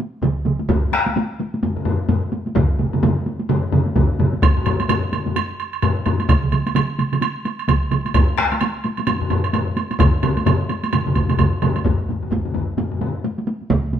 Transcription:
0.23 taiko, taiko mid, taiko high
0.46 taiko mid, taiko high
0.60 taiko high
0.69 taiko, taiko low-mid, taiko high
0.92 taiko rim, taiko high
1.06 taiko high
1.16 taiko high
1.40 taiko high
1.54 taiko high
1.63 taiko low-mid, taiko high
1.77 taiko low-mid
1.85 taiko low-mid, taiko high
2.09 taiko low-mid, taiko high
2.32 taiko high
2.46 taiko high
2.55 taiko, taiko low-mid, taiko mid, taiko high
2.79 taiko low-mid, taiko mid, taiko high
2.93 taiko low-mid, taiko mid, taiko high
3.03 taiko low-mid, taiko mid, taiko high
3.26 taiko high
3.40 taiko high
3.49 taiko low-mid, taiko mid, taiko high
3.72 taiko low-mid, taiko mid, taiko high
3.86 taiko high
3.96 taiko, taiko low-mid, taiko mid, taiko high
4.19 taiko low-mid, taiko mid, taiko high
4.33 taiko high
4.42 taiko, taiko low-mid, taiko high, high woodblock
4.57 taiko low-mid
4.66 taiko low-mid, taiko high, high woodblock
4.80 taiko high, high woodblock
4.89 taiko low-mid, taiko high, high woodblock
5.12 taiko low-mid, taiko high, high woodblock
5.26 taiko low-mid, taiko high
5.36 taiko high, high woodblock
5.60 high woodblock
5.73 high woodblock
5.82 taiko low-mid, taiko high, high woodblock
6.06 taiko low-mid, taiko high, high woodblock
6.20 taiko high, high woodblock
6.29 taiko, taiko mid, taiko high, high woodblock
6.42 taiko mid
6.52 taiko mid, taiko high, high woodblock
6.66 taiko high, high woodblock
6.75 taiko mid, taiko high, high woodblock
6.98 taiko mid, taiko high, high woodblock
7.12 taiko mid, taiko high, high woodblock
7.21 taiko high, high woodblock
7.45 taiko high, high woodblock
7.59 high woodblock
7.68 taiko, taiko mid, taiko high, high woodblock
7.91 taiko mid, taiko high, high woodblock
8.05 taiko high, high woodblock
8.14 taiko, taiko low-mid, taiko high, high woodblock
8.38 taiko rim, taiko high, high woodblock
8.52 taiko high, high woodblock
8.61 taiko high, high woodblock
8.84 taiko high, high woodblock
8.97 taiko high, high woodblock
9.07 taiko low-mid, taiko high, high woodblock
9.21 taiko low-mid
9.30 taiko low-mid, taiko high, high woodblock
9.44 high woodblock
9.53 taiko low-mid, taiko high, high woodblock
9.77 taiko high, high woodblock
9.91 taiko high, high woodblock
10.00 taiko, taiko low-mid, taiko mid, taiko high, high woodblock
10.23 taiko low-mid, taiko mid, taiko high, high woodblock
10.37 taiko high, high woodblock
10.46 taiko low-mid, taiko mid, taiko high, high woodblock
10.69 taiko high, high woodblock
10.83 taiko high, high woodblock
10.93 taiko low-mid, taiko mid, taiko high, high woodblock
11.06 taiko low-mid, taiko mid
11.15 taiko, taiko low-mid, taiko mid, taiko high, high woodblock
11.29 taiko low-mid, taiko mid, taiko high, high woodblock
11.38 taiko, taiko low-mid, taiko mid, taiko high, high woodblock
11.62 taiko low-mid, taiko mid, taiko high, high woodblock
11.76 taiko high, high woodblock
11.85 taiko, taiko low-mid, taiko high
12.00 taiko high
12.09 taiko low-mid, taiko high
12.23 taiko low-mid, taiko high
12.31 taiko, taiko low-mid, taiko high
12.45 taiko low-mid, taiko high
12.54 taiko low-mid, taiko high
12.68 taiko high
12.78 taiko low-mid, taiko high
12.92 taiko low-mid, taiko high
13.01 taiko low-mid, taiko high
13.24 taiko high
13.38 taiko high
13.47 taiko high
13.61 taiko high
13.70 taiko, taiko mid, taiko high
13.85 taiko high
13.93 taiko mid, taiko high

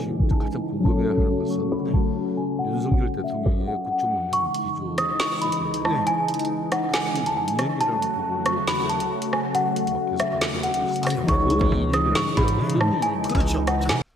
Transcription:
Already playing: C#3 E3 G#3 D#4 G#4 C#5 G#5
0.20 kick, closed hi-hat
0.31 A5, kick, closed hi-hat
0.41 G#5
0.52 closed hi-hat
0.63 closed hi-hat
0.80 F#3 C#4
0.85 C#3 F#3 A3 F#4 A4 A5, kick, closed hi-hat
0.90 C#5
1.07 closed hi-hat
1.17 kick
1.50 C#6, closed hi-hat
1.72 B5, snare, closed hi-hat
1.93 A5, kick, closed hi-hat
2.04 closed hi-hat
2.26 closed hi-hat
2.37 G#5
2.59 F#5, closed hi-hat
2.81 closed hi-hat
2.91 kick, closed hi-hat
3.24 E5, closed hi-hat
3.46 kick, snare
3.67 F#5
4.33 C#3 E3 G#3 D#4 C#6, closed hi-hat
4.54 closed hi-hat
4.98 D#6, cross-stick, closed hi-hat
5.20 C#6, snare, closed hi-hat
5.41 B5, closed hi-hat
5.52 closed hi-hat
5.74 closed hi-hat
5.85 A5, cross-stick
6.07 G#5, closed hi-hat
6.28 closed hi-hat
6.34 closed hi-hat
6.39 closed hi-hat
6.45 closed hi-hat
6.72 F#5, cross-stick, closed hi-hat
6.94 G#5, snare, closed hi-hat
7.16 closed hi-hat
7.26 A5, closed hi-hat
7.37 G#5
7.48 closed hi-hat
7.59 cross-stick, closed hi-hat
7.81 F#3 A3 F#4 A5, closed hi-hat
8.02 closed hi-hat
8.46 C#6, cross-stick, closed hi-hat
8.67 B5, snare, closed hi-hat
8.89 A5, closed hi-hat
9.00 closed hi-hat
9.22 closed hi-hat
9.33 G#5, cross-stick
9.55 F#5, closed hi-hat
9.76 closed hi-hat
9.87 closed hi-hat
10.20 E5, cross-stick, closed hi-hat
10.41 snare, closed hi-hat
10.63 F#5, closed hi-hat
10.74 closed hi-hat
10.96 closed hi-hat
11.03 cross-stick, closed hi-hat, open hi-hat
11.10 closed hi-hat
11.24 E3 D#4
11.28 C#2 E3 G#3 D#4 G#4 C#6, kick, closed hi-hat
11.33 C#5
11.50 closed hi-hat
11.61 C#2, kick
11.72 C#2
11.93 D#6, cross-stick, closed hi-hat
12.15 C#6, snare, closed hi-hat
12.37 G#2 B5, kick, closed hi-hat
12.48 closed hi-hat
12.59 C#3
12.70 closed hi-hat
12.75 G#2
12.80 A5, cross-stick
13.02 G#5, closed hi-hat
13.24 closed hi-hat
13.29 closed hi-hat
13.35 C#2, kick, closed hi-hat
13.40 closed hi-hat
13.67 F#5, cross-stick, closed hi-hat
13.89 C#3 G#5, snare, closed hi-hat

